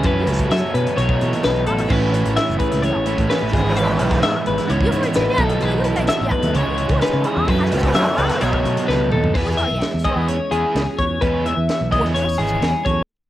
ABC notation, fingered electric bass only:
X:1
M:4/4
L:1/16
Q:1/4=129
K:E
V:1 name="Fingered electric bass" clef=bass
F,,2 C,,2 F, z B,, z B,,,2 B,, z B,,,2 A,,,2 | A,,,3 A,,, z F,,, z C,,2 A,,,2 A,,, z A,,, G,,,2- | G,,,2 B,,,2 G,, z G,,, z C,,2 G,, z A,,, z B,,,2 | B,,,3 B,,, z A,,, z D,, C,, C,,2 C,, z C, z E,, |
F,,2 C,,2 F, z C,, z B,,,2 B,, z C,,2 D,,2 | E,,3 B,,, z E,, z E,,2 z E,, z C,, z E,,2 | E,,3 E,, z B,,,2 E,,3 G,,,2 E,, z E,,2 |]